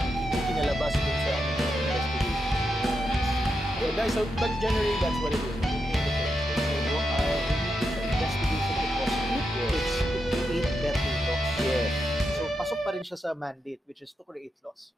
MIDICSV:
0, 0, Header, 1, 5, 480
1, 0, Start_track
1, 0, Key_signature, 1, "minor"
1, 0, Tempo, 625000
1, 1685, Time_signature, 4, 2, 24, 8
1, 9999, End_track
2, 0, Start_track
2, 0, Title_t, "Lead electric guitar"
2, 0, Program_c, 0, 29
2, 0, Note_on_c, 0, 79, 100
2, 264, Note_off_c, 0, 79, 0
2, 264, Note_on_c, 0, 78, 100
2, 494, Note_off_c, 0, 78, 0
2, 497, Note_on_c, 0, 76, 90
2, 714, Note_off_c, 0, 76, 0
2, 733, Note_on_c, 0, 76, 94
2, 976, Note_off_c, 0, 76, 0
2, 979, Note_on_c, 0, 74, 99
2, 1348, Note_off_c, 0, 74, 0
2, 1348, Note_on_c, 0, 72, 99
2, 1462, Note_on_c, 0, 79, 83
2, 1466, Note_off_c, 0, 72, 0
2, 2863, Note_off_c, 0, 79, 0
2, 3364, Note_on_c, 0, 81, 84
2, 3592, Note_on_c, 0, 83, 95
2, 3611, Note_off_c, 0, 81, 0
2, 4047, Note_off_c, 0, 83, 0
2, 4331, Note_on_c, 0, 79, 97
2, 4572, Note_on_c, 0, 76, 84
2, 4575, Note_off_c, 0, 79, 0
2, 4803, Note_off_c, 0, 76, 0
2, 4806, Note_on_c, 0, 74, 86
2, 5028, Note_off_c, 0, 74, 0
2, 5052, Note_on_c, 0, 74, 80
2, 5281, Note_off_c, 0, 74, 0
2, 5284, Note_on_c, 0, 76, 86
2, 6249, Note_on_c, 0, 79, 94
2, 6273, Note_off_c, 0, 76, 0
2, 7176, Note_off_c, 0, 79, 0
2, 7475, Note_on_c, 0, 71, 89
2, 8185, Note_on_c, 0, 74, 102
2, 8201, Note_off_c, 0, 71, 0
2, 8420, Note_off_c, 0, 74, 0
2, 8423, Note_on_c, 0, 76, 102
2, 8863, Note_off_c, 0, 76, 0
2, 8890, Note_on_c, 0, 74, 77
2, 9999, Note_off_c, 0, 74, 0
2, 9999, End_track
3, 0, Start_track
3, 0, Title_t, "Distorted electric guitar"
3, 0, Program_c, 1, 30
3, 4, Note_on_c, 1, 40, 65
3, 12, Note_on_c, 1, 47, 62
3, 196, Note_off_c, 1, 40, 0
3, 200, Note_off_c, 1, 47, 0
3, 247, Note_on_c, 1, 40, 62
3, 251, Note_on_c, 1, 47, 72
3, 438, Note_off_c, 1, 40, 0
3, 439, Note_off_c, 1, 47, 0
3, 489, Note_on_c, 1, 40, 54
3, 492, Note_on_c, 1, 47, 56
3, 679, Note_off_c, 1, 40, 0
3, 680, Note_off_c, 1, 47, 0
3, 724, Note_on_c, 1, 50, 95
3, 731, Note_on_c, 1, 57, 99
3, 735, Note_on_c, 1, 62, 107
3, 1197, Note_off_c, 1, 50, 0
3, 1201, Note_off_c, 1, 57, 0
3, 1203, Note_off_c, 1, 62, 0
3, 1206, Note_on_c, 1, 50, 80
3, 1213, Note_on_c, 1, 57, 88
3, 1217, Note_on_c, 1, 62, 93
3, 1678, Note_off_c, 1, 50, 0
3, 1682, Note_off_c, 1, 57, 0
3, 1684, Note_off_c, 1, 62, 0
3, 1687, Note_on_c, 1, 40, 89
3, 1696, Note_on_c, 1, 47, 92
3, 1699, Note_on_c, 1, 52, 102
3, 1919, Note_off_c, 1, 40, 0
3, 1923, Note_off_c, 1, 47, 0
3, 1925, Note_off_c, 1, 52, 0
3, 1927, Note_on_c, 1, 45, 84
3, 1935, Note_on_c, 1, 52, 86
3, 1937, Note_on_c, 1, 57, 86
3, 2159, Note_off_c, 1, 45, 0
3, 2163, Note_off_c, 1, 52, 0
3, 2164, Note_off_c, 1, 57, 0
3, 2179, Note_on_c, 1, 40, 65
3, 2183, Note_on_c, 1, 47, 66
3, 2364, Note_off_c, 1, 40, 0
3, 2366, Note_off_c, 1, 47, 0
3, 2412, Note_on_c, 1, 47, 73
3, 2421, Note_on_c, 1, 54, 77
3, 2425, Note_on_c, 1, 59, 86
3, 2641, Note_off_c, 1, 47, 0
3, 2646, Note_off_c, 1, 54, 0
3, 2648, Note_off_c, 1, 59, 0
3, 2653, Note_on_c, 1, 43, 87
3, 2658, Note_on_c, 1, 50, 92
3, 2666, Note_on_c, 1, 55, 101
3, 2882, Note_off_c, 1, 43, 0
3, 2884, Note_off_c, 1, 50, 0
3, 2888, Note_off_c, 1, 55, 0
3, 2889, Note_on_c, 1, 40, 76
3, 2894, Note_on_c, 1, 47, 81
3, 2901, Note_on_c, 1, 52, 87
3, 3120, Note_off_c, 1, 40, 0
3, 3120, Note_off_c, 1, 47, 0
3, 3126, Note_off_c, 1, 52, 0
3, 3128, Note_on_c, 1, 40, 61
3, 3129, Note_on_c, 1, 47, 70
3, 3318, Note_off_c, 1, 40, 0
3, 3319, Note_off_c, 1, 47, 0
3, 3365, Note_on_c, 1, 40, 63
3, 3367, Note_on_c, 1, 47, 64
3, 3557, Note_off_c, 1, 40, 0
3, 3558, Note_off_c, 1, 47, 0
3, 3598, Note_on_c, 1, 40, 92
3, 3606, Note_on_c, 1, 47, 96
3, 3609, Note_on_c, 1, 52, 107
3, 3834, Note_off_c, 1, 40, 0
3, 3835, Note_off_c, 1, 47, 0
3, 3840, Note_off_c, 1, 52, 0
3, 3844, Note_on_c, 1, 40, 57
3, 3845, Note_on_c, 1, 47, 66
3, 4036, Note_off_c, 1, 40, 0
3, 4037, Note_off_c, 1, 47, 0
3, 4083, Note_on_c, 1, 40, 62
3, 4090, Note_on_c, 1, 47, 73
3, 4276, Note_off_c, 1, 40, 0
3, 4279, Note_off_c, 1, 47, 0
3, 4326, Note_on_c, 1, 40, 48
3, 4332, Note_on_c, 1, 47, 58
3, 4517, Note_off_c, 1, 40, 0
3, 4520, Note_off_c, 1, 47, 0
3, 4565, Note_on_c, 1, 50, 97
3, 4572, Note_on_c, 1, 57, 105
3, 4572, Note_on_c, 1, 62, 91
3, 5029, Note_off_c, 1, 50, 0
3, 5034, Note_off_c, 1, 57, 0
3, 5039, Note_on_c, 1, 50, 89
3, 5041, Note_off_c, 1, 62, 0
3, 5043, Note_on_c, 1, 57, 95
3, 5049, Note_on_c, 1, 62, 103
3, 5514, Note_off_c, 1, 50, 0
3, 5514, Note_on_c, 1, 40, 91
3, 5516, Note_off_c, 1, 57, 0
3, 5519, Note_off_c, 1, 62, 0
3, 5520, Note_on_c, 1, 47, 93
3, 5526, Note_on_c, 1, 52, 100
3, 5748, Note_off_c, 1, 47, 0
3, 5750, Note_off_c, 1, 52, 0
3, 5751, Note_on_c, 1, 45, 81
3, 5752, Note_off_c, 1, 40, 0
3, 5759, Note_on_c, 1, 52, 81
3, 5766, Note_on_c, 1, 57, 86
3, 5990, Note_off_c, 1, 45, 0
3, 5994, Note_off_c, 1, 52, 0
3, 5998, Note_off_c, 1, 57, 0
3, 6006, Note_on_c, 1, 40, 65
3, 6006, Note_on_c, 1, 47, 70
3, 6197, Note_off_c, 1, 40, 0
3, 6197, Note_off_c, 1, 47, 0
3, 6238, Note_on_c, 1, 43, 77
3, 6247, Note_on_c, 1, 50, 81
3, 6249, Note_on_c, 1, 55, 90
3, 6712, Note_off_c, 1, 43, 0
3, 6715, Note_on_c, 1, 40, 79
3, 6718, Note_off_c, 1, 50, 0
3, 6720, Note_off_c, 1, 55, 0
3, 6724, Note_on_c, 1, 47, 86
3, 6726, Note_on_c, 1, 52, 97
3, 7187, Note_off_c, 1, 52, 0
3, 7188, Note_off_c, 1, 47, 0
3, 7191, Note_on_c, 1, 45, 85
3, 7193, Note_off_c, 1, 40, 0
3, 7196, Note_on_c, 1, 52, 92
3, 7203, Note_on_c, 1, 57, 108
3, 7431, Note_off_c, 1, 45, 0
3, 7433, Note_off_c, 1, 52, 0
3, 7437, Note_off_c, 1, 57, 0
3, 7437, Note_on_c, 1, 40, 89
3, 7442, Note_on_c, 1, 47, 93
3, 7447, Note_on_c, 1, 52, 98
3, 7668, Note_off_c, 1, 40, 0
3, 7676, Note_off_c, 1, 47, 0
3, 7677, Note_on_c, 1, 40, 63
3, 7678, Note_off_c, 1, 52, 0
3, 7684, Note_on_c, 1, 47, 60
3, 7873, Note_off_c, 1, 40, 0
3, 7876, Note_off_c, 1, 47, 0
3, 7921, Note_on_c, 1, 40, 66
3, 7924, Note_on_c, 1, 47, 72
3, 8115, Note_off_c, 1, 40, 0
3, 8116, Note_off_c, 1, 47, 0
3, 8162, Note_on_c, 1, 40, 58
3, 8165, Note_on_c, 1, 47, 72
3, 8355, Note_off_c, 1, 40, 0
3, 8357, Note_off_c, 1, 47, 0
3, 8404, Note_on_c, 1, 50, 98
3, 8408, Note_on_c, 1, 57, 105
3, 8417, Note_on_c, 1, 62, 110
3, 8871, Note_off_c, 1, 50, 0
3, 8879, Note_off_c, 1, 57, 0
3, 8880, Note_on_c, 1, 50, 101
3, 8884, Note_off_c, 1, 62, 0
3, 8889, Note_on_c, 1, 57, 111
3, 8893, Note_on_c, 1, 62, 103
3, 9355, Note_off_c, 1, 50, 0
3, 9360, Note_off_c, 1, 57, 0
3, 9362, Note_off_c, 1, 62, 0
3, 9999, End_track
4, 0, Start_track
4, 0, Title_t, "Fingered electric bass"
4, 0, Program_c, 2, 33
4, 7, Note_on_c, 2, 28, 83
4, 229, Note_off_c, 2, 28, 0
4, 255, Note_on_c, 2, 28, 82
4, 473, Note_off_c, 2, 28, 0
4, 489, Note_on_c, 2, 28, 74
4, 710, Note_off_c, 2, 28, 0
4, 726, Note_on_c, 2, 38, 91
4, 1175, Note_off_c, 2, 38, 0
4, 1209, Note_on_c, 2, 38, 85
4, 1656, Note_off_c, 2, 38, 0
4, 1691, Note_on_c, 2, 28, 86
4, 1912, Note_off_c, 2, 28, 0
4, 1932, Note_on_c, 2, 33, 90
4, 2152, Note_off_c, 2, 33, 0
4, 2172, Note_on_c, 2, 28, 76
4, 2392, Note_off_c, 2, 28, 0
4, 2413, Note_on_c, 2, 35, 89
4, 2632, Note_off_c, 2, 35, 0
4, 2654, Note_on_c, 2, 31, 82
4, 2873, Note_off_c, 2, 31, 0
4, 2893, Note_on_c, 2, 28, 92
4, 3112, Note_off_c, 2, 28, 0
4, 3133, Note_on_c, 2, 28, 69
4, 3352, Note_off_c, 2, 28, 0
4, 3369, Note_on_c, 2, 28, 69
4, 3590, Note_off_c, 2, 28, 0
4, 3613, Note_on_c, 2, 28, 78
4, 3832, Note_off_c, 2, 28, 0
4, 3849, Note_on_c, 2, 28, 83
4, 4070, Note_off_c, 2, 28, 0
4, 4088, Note_on_c, 2, 28, 71
4, 4310, Note_off_c, 2, 28, 0
4, 4324, Note_on_c, 2, 28, 80
4, 4547, Note_off_c, 2, 28, 0
4, 4566, Note_on_c, 2, 38, 85
4, 5014, Note_off_c, 2, 38, 0
4, 5040, Note_on_c, 2, 38, 86
4, 5491, Note_off_c, 2, 38, 0
4, 5520, Note_on_c, 2, 28, 83
4, 5745, Note_off_c, 2, 28, 0
4, 5760, Note_on_c, 2, 33, 102
4, 5985, Note_off_c, 2, 33, 0
4, 6008, Note_on_c, 2, 28, 78
4, 6230, Note_off_c, 2, 28, 0
4, 6239, Note_on_c, 2, 31, 85
4, 6691, Note_off_c, 2, 31, 0
4, 6725, Note_on_c, 2, 28, 94
4, 7174, Note_off_c, 2, 28, 0
4, 7217, Note_on_c, 2, 33, 94
4, 7435, Note_off_c, 2, 33, 0
4, 7445, Note_on_c, 2, 28, 85
4, 7668, Note_off_c, 2, 28, 0
4, 7681, Note_on_c, 2, 28, 81
4, 7906, Note_off_c, 2, 28, 0
4, 7925, Note_on_c, 2, 28, 77
4, 8148, Note_off_c, 2, 28, 0
4, 8170, Note_on_c, 2, 28, 77
4, 8391, Note_off_c, 2, 28, 0
4, 8407, Note_on_c, 2, 38, 94
4, 8855, Note_off_c, 2, 38, 0
4, 8893, Note_on_c, 2, 38, 88
4, 9338, Note_off_c, 2, 38, 0
4, 9999, End_track
5, 0, Start_track
5, 0, Title_t, "Drums"
5, 6, Note_on_c, 9, 36, 67
5, 83, Note_off_c, 9, 36, 0
5, 247, Note_on_c, 9, 46, 58
5, 256, Note_on_c, 9, 38, 102
5, 324, Note_off_c, 9, 46, 0
5, 333, Note_off_c, 9, 38, 0
5, 487, Note_on_c, 9, 36, 86
5, 564, Note_off_c, 9, 36, 0
5, 726, Note_on_c, 9, 46, 55
5, 727, Note_on_c, 9, 36, 114
5, 802, Note_off_c, 9, 46, 0
5, 804, Note_off_c, 9, 36, 0
5, 1214, Note_on_c, 9, 46, 57
5, 1222, Note_on_c, 9, 38, 108
5, 1290, Note_off_c, 9, 46, 0
5, 1299, Note_off_c, 9, 38, 0
5, 1694, Note_on_c, 9, 36, 98
5, 1697, Note_on_c, 9, 46, 56
5, 1771, Note_off_c, 9, 36, 0
5, 1773, Note_off_c, 9, 46, 0
5, 1933, Note_on_c, 9, 36, 68
5, 1946, Note_on_c, 9, 38, 28
5, 2010, Note_off_c, 9, 36, 0
5, 2023, Note_off_c, 9, 38, 0
5, 2174, Note_on_c, 9, 46, 50
5, 2183, Note_on_c, 9, 38, 101
5, 2251, Note_off_c, 9, 46, 0
5, 2260, Note_off_c, 9, 38, 0
5, 2414, Note_on_c, 9, 36, 92
5, 2491, Note_off_c, 9, 36, 0
5, 2650, Note_on_c, 9, 46, 53
5, 2653, Note_on_c, 9, 36, 103
5, 2727, Note_off_c, 9, 46, 0
5, 2730, Note_off_c, 9, 36, 0
5, 3131, Note_on_c, 9, 46, 46
5, 3139, Note_on_c, 9, 38, 103
5, 3207, Note_off_c, 9, 46, 0
5, 3216, Note_off_c, 9, 38, 0
5, 3609, Note_on_c, 9, 46, 54
5, 3611, Note_on_c, 9, 36, 103
5, 3686, Note_off_c, 9, 46, 0
5, 3688, Note_off_c, 9, 36, 0
5, 3850, Note_on_c, 9, 36, 72
5, 3927, Note_off_c, 9, 36, 0
5, 4089, Note_on_c, 9, 46, 54
5, 4097, Note_on_c, 9, 38, 105
5, 4166, Note_off_c, 9, 46, 0
5, 4174, Note_off_c, 9, 38, 0
5, 4326, Note_on_c, 9, 36, 85
5, 4403, Note_off_c, 9, 36, 0
5, 4562, Note_on_c, 9, 46, 54
5, 4565, Note_on_c, 9, 36, 111
5, 4639, Note_off_c, 9, 46, 0
5, 4641, Note_off_c, 9, 36, 0
5, 5040, Note_on_c, 9, 46, 56
5, 5048, Note_on_c, 9, 38, 105
5, 5117, Note_off_c, 9, 46, 0
5, 5125, Note_off_c, 9, 38, 0
5, 5519, Note_on_c, 9, 46, 57
5, 5520, Note_on_c, 9, 36, 104
5, 5596, Note_off_c, 9, 46, 0
5, 5597, Note_off_c, 9, 36, 0
5, 5761, Note_on_c, 9, 36, 74
5, 5838, Note_off_c, 9, 36, 0
5, 5999, Note_on_c, 9, 46, 60
5, 6007, Note_on_c, 9, 38, 104
5, 6075, Note_off_c, 9, 46, 0
5, 6084, Note_off_c, 9, 38, 0
5, 6240, Note_on_c, 9, 36, 86
5, 6317, Note_off_c, 9, 36, 0
5, 6480, Note_on_c, 9, 46, 58
5, 6481, Note_on_c, 9, 36, 97
5, 6557, Note_off_c, 9, 36, 0
5, 6557, Note_off_c, 9, 46, 0
5, 6959, Note_on_c, 9, 46, 50
5, 6968, Note_on_c, 9, 38, 105
5, 7036, Note_off_c, 9, 46, 0
5, 7044, Note_off_c, 9, 38, 0
5, 7440, Note_on_c, 9, 46, 45
5, 7445, Note_on_c, 9, 36, 106
5, 7517, Note_off_c, 9, 46, 0
5, 7522, Note_off_c, 9, 36, 0
5, 7685, Note_on_c, 9, 36, 73
5, 7762, Note_off_c, 9, 36, 0
5, 7924, Note_on_c, 9, 46, 52
5, 7932, Note_on_c, 9, 38, 109
5, 8000, Note_off_c, 9, 46, 0
5, 8009, Note_off_c, 9, 38, 0
5, 8170, Note_on_c, 9, 36, 88
5, 8247, Note_off_c, 9, 36, 0
5, 8410, Note_on_c, 9, 46, 53
5, 8412, Note_on_c, 9, 36, 109
5, 8487, Note_off_c, 9, 46, 0
5, 8488, Note_off_c, 9, 36, 0
5, 8894, Note_on_c, 9, 46, 55
5, 8902, Note_on_c, 9, 38, 98
5, 8970, Note_off_c, 9, 46, 0
5, 8979, Note_off_c, 9, 38, 0
5, 9370, Note_on_c, 9, 36, 103
5, 9371, Note_on_c, 9, 49, 94
5, 9447, Note_off_c, 9, 36, 0
5, 9447, Note_off_c, 9, 49, 0
5, 9999, End_track
0, 0, End_of_file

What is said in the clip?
ki- ikinalabas dun sa ano na yun, investigation na yun. Yes. So Okay. guys, so but generally that's what it is, no? In aid of legislation. So, uh, hindi po siya investigation to prosecute. Yes. It's to create better laws. yes. Okay, so, pasok pa rin siya sa mandate, which is to create laws.